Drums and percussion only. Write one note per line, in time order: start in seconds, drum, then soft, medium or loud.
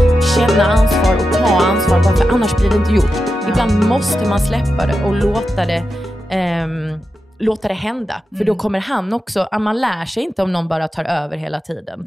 0.09 cabasa soft
0.21 cabasa medium
0.36 open hi-hat soft
0.36 high bongo medium
0.36 cabasa soft
0.48 cross-stick loud
0.48 open hi-hat medium
0.48 cabasa soft
0.64 cabasa soft
0.76 kick loud
0.76 cabasa medium
0.91 open hi-hat soft
0.91 high bongo soft
0.91 cabasa soft
1.04 kick medium
1.04 open hi-hat medium
1.04 cabasa soft
1.19 open hi-hat soft
1.19 cabasa soft
1.31 high bongo medium
1.31 cabasa medium
1.47 open hi-hat soft
1.47 cabasa soft
1.60 cross-stick medium
1.60 open hi-hat medium
1.60 cabasa soft
1.76 cabasa soft
1.88 high bongo medium
1.88 cabasa medium
2.03 open hi-hat soft
2.03 cabasa soft
2.15 kick loud
2.15 open hi-hat medium
2.15 cabasa soft
2.31 high bongo medium
2.31 cabasa soft
2.44 cabasa medium
2.58 kick loud
2.58 open hi-hat soft
2.58 cabasa soft
2.71 cross-stick loud
2.71 open hi-hat medium
2.71 cabasa soft
2.86 high bongo soft
2.86 cabasa soft
2.99 kick loud
2.99 cabasa medium
3.14 open hi-hat soft
3.14 cabasa soft
3.26 open hi-hat medium
3.26 high bongo medium
3.26 cabasa soft
3.41 open hi-hat soft
3.41 cabasa soft
3.54 kick medium
3.54 cabasa medium
3.69 open hi-hat soft
3.69 cabasa soft
3.82 cross-stick medium
3.82 open hi-hat medium
3.82 high bongo medium
3.82 cabasa soft
3.97 cabasa soft
4.10 cabasa medium
4.25 open hi-hat soft
4.25 high bongo medium
4.25 cabasa soft
4.37 kick loud
4.37 open hi-hat medium
4.37 cabasa soft
4.53 cabasa soft
4.65 cabasa medium
4.80 open hi-hat soft
4.80 high bongo medium
4.80 cabasa soft
4.92 cross-stick loud
4.92 open hi-hat medium
4.92 cabasa soft
5.08 cabasa soft
5.21 kick loud
5.21 high bongo medium
5.21 cabasa medium
5.35 open hi-hat soft
5.35 cabasa soft
5.48 kick medium
5.48 open hi-hat medium
5.48 cabasa soft
5.63 open hi-hat soft
5.63 cabasa soft
5.76 high bongo medium
5.76 cabasa medium
5.91 open hi-hat soft
5.91 cabasa soft
6.04 cross-stick loud
6.04 open hi-hat medium
6.04 cabasa soft
6.19 high bongo medium
6.19 cabasa soft
6.33 cabasa medium
6.47 open hi-hat soft
6.47 cabasa soft
6.60 kick loud
6.60 open hi-hat medium
6.60 cabasa soft
6.75 high bongo medium
6.75 cabasa soft
6.88 cabasa medium
7.03 kick loud
7.03 open hi-hat soft
7.03 cabasa soft
7.14 cross-stick loud
7.14 open hi-hat medium
7.14 high bongo medium
7.14 cabasa soft
7.31 cabasa soft
7.43 kick loud
7.43 cabasa medium
7.58 open hi-hat soft
7.58 cabasa soft
7.71 open hi-hat medium
7.71 high bongo medium
7.71 cabasa soft
7.86 open hi-hat soft
7.86 cabasa soft
7.99 kick medium
7.99 cabasa medium
8.14 open hi-hat soft
8.14 high bongo medium
8.14 cabasa soft
8.26 cross-stick loud
8.26 open hi-hat medium
8.26 cabasa soft
8.42 cabasa soft
8.55 cabasa medium
8.69 open hi-hat soft
8.69 high bongo soft
8.69 cabasa soft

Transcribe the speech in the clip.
känna ansvar och ta ansvar, bara för annars blir det inte gjort. Ja. Ibland måste man släppa det och låta det ehm, låta det hända. För då Mm. kommer han också, man lär sig inte om någon bara tar över hela tiden.